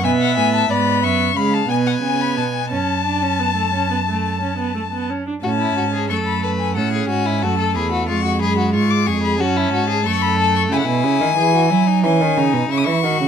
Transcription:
0.04 B2 B3 E5 G#5
0.21 F#5
0.37 A2 G#5
0.54 A5
0.70 G#2 B3 D5 B5
1.03 F#2 E5 C#6
1.36 C#3 G#3 F5 B5
1.53 A5
1.70 B2 B3 G#5
1.86 F#5
2.03 C#3 G#5
2.21 B5
2.38 B2 A5
2.54 G#5
2.71 F#2 C#4 A5
3.06 D4
3.22 C#4
3.39 B3
3.56 A3
3.73 C#4
3.91 B3
4.08 A3
4.42 C#4
4.58 B3
4.75 A3
4.92 B3
5.10 C#4
5.27 D4
5.43 A2 C#4 F#4 A5
5.60 E4
5.77 G#2 F#4
5.94 G#4
6.09 F#2 A3 A4 C#6
6.26 B5
6.43 B4 A5
6.59 G#5
6.76 A2 C#4 A4 F#5
6.93 G#4
7.09 G#2 F#4 G#5
7.26 E4
7.42 F#2 A3 F#4 A5
7.59 A4
7.75 E2 G#4 B5
7.92 F#4
8.08 F2 G#3 F4 C#6
8.25 F#4
8.42 F#2 G#4 B5
8.58 F#4
8.74 G#2 F4 C#6
8.90 D6
9.06 F2 G#4 C#6
9.23 B5
9.39 F#2 C#4 F#4 A5
9.57 E4
9.73 G#2 F#4
9.89 G#4
10.05 F#2 A3 A4 C#6
10.22 B5
10.39 A5
10.56 C#6
10.71 C#3 E4 G#5
10.78 F#5
10.85 B2 G#5
11.04 C#3
11.21 D#3
11.37 E3 G#4
11.55 F#4
11.71 F#3 E4
11.87 D#4
12.04 E3 C#4 G#5
12.21 D#3
12.37 C#3 D#4
12.54 B2
12.70 C#3 E4 C#6
12.77 D#6
12.84 E3 C#6
13.03 D#3 F#4
13.21 C#3

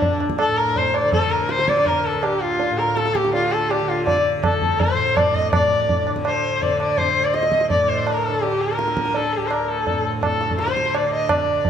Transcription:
Already playing: D2 A2 D3 D4
0.02 tabla tin, tabla ge
0.20 tabla na
0.30 tabla ke
0.39 A4, tabla na
0.47 A2 A4
0.57 A#4
0.76 C5, tabla tin, tabla ge
0.85 C5
0.94 D5, tabla na
1.04 D3
1.12 A4, tabla tin, tabla ge
1.22 A4
1.30 A#4
1.40 A#4
1.49 C5, tabla te
1.59 D3 C5, tabla te
1.68 D5, tabla ke
1.77 D5, tabla te
1.86 A#4, tabla tin, tabla ge
1.94 A#4
2.05 A4
2.15 D2
2.23 G4, tabla na
2.32 G4
2.40 F4
2.50 F4
2.60 tabla tin
2.71 A2
2.78 A#4
2.96 A4, tabla te
3.06 A4, tabla te
3.15 G4, tabla ke
3.24 D3 G4, tabla te
3.34 F4, tabla tin
3.42 F4
3.52 A4
3.70 G4, tabla na
3.80 D3 G4
3.88 F4
3.97 F4
4.06 D5, tabla tin, tabla ge
4.15 D5
4.38 D2
4.43 A4, tabla na, tabla ge
4.52 A4
4.62 tabla ge
4.80 C5, tabla tin, tabla ge
4.89 C5
4.94 A2
5.16 D5, tabla na, tabla ge
5.26 D5
5.34 D#5, tabla ge
5.52 A2 D5, tabla na, tabla ge
5.63 D5
5.89 tabla tin, tabla ge
6.07 D3, tabla na
6.16 tabla ke
6.25 C5, tabla na
6.35 C5
6.62 D3 D5, tabla tin, tabla ge
6.71 D5
6.80 D5, tabla na
6.88 D5
6.98 C5, tabla tin, tabla ge
7.06 C5
7.18 D2
7.24 D5
7.34 D#5, tabla te
7.42 D#5, tabla te
7.52 tabla ke
7.61 tabla te
7.70 A2 D5, tabla tin, tabla ge
7.79 D5
7.88 C5
8.06 A#4, tabla na
8.16 A#4
8.24 A4
8.29 D3
8.33 A4
8.42 G4, tabla tin
8.52 G4
8.61 A#4
8.69 A#4
8.79 D3, tabla te
8.88 tabla te
8.97 tabla ke
9.05 tabla te
9.14 A4, tabla tin
9.24 A4
9.33 G4
9.37 D2
9.46 C5
9.51 A#4, tabla na
9.59 A#4
9.68 A4
9.77 A4
9.87 tabla tin, tabla ge
9.93 A2
10.22 A4, tabla na, tabla ge
10.31 A4
10.41 tabla te
10.47 D3, tabla ge
10.59 C5 D5, tabla te
10.67 C5, tabla te
10.77 tabla ke
10.85 tabla te
10.95 D5, tabla na
11.01 D3 D5
11.13 D#5
11.29 D5, tabla na, tabla ge
11.38 D5
11.55 D2
11.65 tabla tin, tabla ge

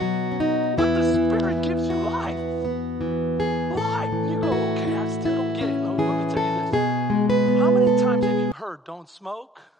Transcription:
Already playing: B2 B3 D#4 F#4
0.01 F#3
0.32 C#4
0.40 D#4
0.77 E2 E3 B3 E4
1.14 E3
1.53 B3
1.90 F#4
2.27 B3
2.65 B3
3.01 E3
3.40 G#4
3.75 A2 A4
4.12 E3
4.43 E4
4.52 F#4
4.87 E4
5.25 E4
5.61 C#4
5.98 E3 G#4
6.37 A4
6.73 B2 G#4
7.10 G#3
7.30 B4
7.48 B3
7.87 A4
8.23 G#4

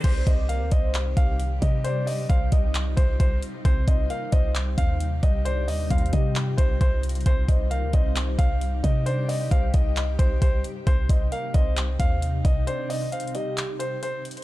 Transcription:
0.04 C2 C3 G3 D#4 C5, kick, closed hi-hat, crash
0.27 C2 D#5, kick, closed hi-hat
0.49 A#4 F5, closed hi-hat
0.61 D2
0.71 C2 C5 D#5, kick, closed hi-hat
0.94 clap, closed hi-hat
1.17 C2 F5, kick, closed hi-hat
1.40 closed hi-hat
1.62 C3 D#5, kick, closed hi-hat
1.84 C5 D5, closed hi-hat
2.07 D#5, open hi-hat
2.29 C2 C5 F5, kick, closed hi-hat
2.52 C2 D#5, kick, closed hi-hat
2.75 clap, closed hi-hat
2.97 C2 C5, kick, closed hi-hat
3.20 C2 C5, kick, closed hi-hat
3.42 closed hi-hat
3.65 C2 G3 C5, kick, closed hi-hat
3.88 C2 D#5, kick, closed hi-hat
4.10 A#4 F5, closed hi-hat
4.32 C2 C5 D#5, kick, closed hi-hat
4.55 clap, closed hi-hat
4.78 D#2 F5, kick, closed hi-hat
5.00 closed hi-hat
5.23 C2 D#5, kick, closed hi-hat
5.45 C5 D5, closed hi-hat
5.68 D#2 D#5, open hi-hat
5.90 D#2 C5 F5, kick, closed hi-hat
5.98 closed hi-hat
6.06 closed hi-hat
6.13 C3 G4 D#5, kick, closed hi-hat
6.36 clap, closed hi-hat
6.58 C2 C5, kick, closed hi-hat
6.81 C2 C5, kick, closed hi-hat
7.03 closed hi-hat
7.09 closed hi-hat
7.15 closed hi-hat
7.21 closed hi-hat
7.26 C2 G4 C5, kick, closed hi-hat
7.48 C2 D#5, kick, closed hi-hat
7.71 A#4 F5, closed hi-hat
7.83 D2
7.93 C2 C5 D#5, kick, closed hi-hat
8.16 clap, closed hi-hat
8.38 C2 F5, kick, closed hi-hat
8.61 closed hi-hat
8.84 C3 D#5, kick, closed hi-hat
9.06 C5 D5, closed hi-hat
9.29 D#5, open hi-hat
9.51 C2 C5 F5, kick, closed hi-hat
9.74 C2 D#5, kick, closed hi-hat
9.97 clap, closed hi-hat
10.19 C2 C5, kick, closed hi-hat
10.42 C2 C5, kick, closed hi-hat
10.64 closed hi-hat
10.87 C2 C3 D#4 C5, kick, closed hi-hat
11.09 C2 D#5, kick, closed hi-hat
11.32 A#4 F5, closed hi-hat
11.54 C2 C5 D#5, kick, closed hi-hat
11.77 clap, closed hi-hat
12.00 D#2 F5, kick, closed hi-hat
12.22 closed hi-hat
12.45 C2 D#5, kick, closed hi-hat
12.67 C5 D5, closed hi-hat
12.90 D#5, open hi-hat
13.12 C5 F5, closed hi-hat
13.20 closed hi-hat
13.27 closed hi-hat
13.35 G4 D#5, closed hi-hat
13.58 clap, closed hi-hat
13.79 C5, closed hi-hat
14.03 C5, closed hi-hat
14.25 closed hi-hat
14.31 closed hi-hat
14.37 closed hi-hat

